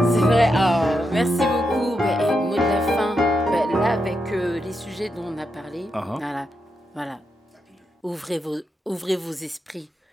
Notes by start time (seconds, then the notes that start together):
Already playing: A#1 A#2 F3 B3 G#4 D5 D6
0.17 D6
0.21 D#1 D#2 D#5 D#6
0.51 C2 C3
0.81 D2 D3
1.11 F2 F3
1.39 D#2 C5 G#5
1.68 G#3 C4 D#4 A#4 G5
1.98 G#2 G#4 F5
2.18 G4 D#5
2.28 G#3 C4 D#4 C5 G5
2.57 D#2 G#4 F5
2.87 G#3 A#3 D4 A#4 G5
3.17 D#2 G#4 F5
3.46 G#3 A#3 D4 D5 A#5
3.72 D#2 A#2 G3 A#3 D#4 G4 D#6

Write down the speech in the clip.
C'est vrai. Oh, merci beaucoup. Et mot de la fin. Ben, là, avec euh, les sujets dont on a parlé, Uh-huh. voilà, voilà. Ouvrez vos, ouvrez vos esprits.